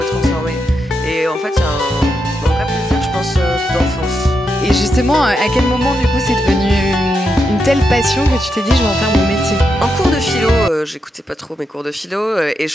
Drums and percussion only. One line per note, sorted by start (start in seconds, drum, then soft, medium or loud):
0.01 open hi-hat medium
0.24 kick loud
0.24 snare loud
0.24 closed hi-hat medium
0.47 open hi-hat medium
0.68 kick loud
0.68 closed hi-hat medium
0.91 open hi-hat medium
1.57 kick loud
1.57 crash medium
1.79 open hi-hat medium
2.02 kick loud
2.02 snare loud
2.02 closed hi-hat medium
2.25 open hi-hat medium
2.46 kick loud
2.46 closed hi-hat medium
2.68 open hi-hat medium
2.91 kick loud
2.91 snare loud
2.91 closed hi-hat medium
3.13 open hi-hat medium
3.36 kick loud
3.36 closed hi-hat medium
3.57 open hi-hat medium
3.80 kick loud
3.80 snare loud
3.80 closed hi-hat medium
4.03 open hi-hat medium
4.25 kick loud
4.25 closed hi-hat medium
4.47 open hi-hat medium
4.70 kick loud
4.70 snare loud
4.70 closed hi-hat medium
4.92 kick loud
4.92 open hi-hat medium
5.15 closed hi-hat medium
5.15 tambourine soft
5.36 open hi-hat medium
5.36 tambourine medium
5.59 kick loud
5.59 snare loud
5.59 closed hi-hat medium
5.59 tambourine medium
5.82 open hi-hat medium
6.03 kick loud
6.03 closed hi-hat medium
6.03 tambourine soft
6.26 open hi-hat medium
6.26 tambourine soft
6.48 kick loud
6.48 snare loud
6.48 closed hi-hat medium
6.48 tambourine loud
6.70 kick loud
6.70 open hi-hat medium
6.70 tambourine soft
6.93 closed hi-hat medium
7.14 open hi-hat medium
7.14 tambourine medium
7.37 kick loud
7.37 snare loud
7.37 closed hi-hat medium
7.37 tambourine medium
7.60 open hi-hat medium
7.60 tambourine soft
7.81 kick loud
7.81 closed hi-hat medium
7.81 tambourine soft
8.03 open hi-hat medium
8.03 tambourine soft
8.26 kick loud
8.26 crash medium
8.71 kick loud
8.71 crash loud
8.92 open hi-hat medium
8.92 tambourine medium
9.14 kick loud
9.14 snare loud
9.14 hi-hat pedal medium
9.14 ride medium
9.14 tambourine medium
9.37 open hi-hat medium
9.37 tambourine soft
9.59 kick loud
9.59 hi-hat pedal medium
9.59 ride medium
9.59 tambourine medium
9.82 open hi-hat medium
9.82 tambourine medium
10.04 kick loud
10.04 snare loud
10.04 ride medium
10.04 tambourine loud
10.27 open hi-hat medium
10.27 tambourine medium
10.49 kick loud
10.49 hi-hat pedal medium
10.49 ride medium
10.49 tambourine soft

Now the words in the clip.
le transformer. Et en fait, il y a un, un vrai plaisir, je pense, d'enfance. Et justement, à quel moment, du coup, c'est devenu hum, une telle passion que tu t'es dit, je vais en faire mon métier? En cours de philo, euh, j'écoutais pas trop mes cours de philo euh, et je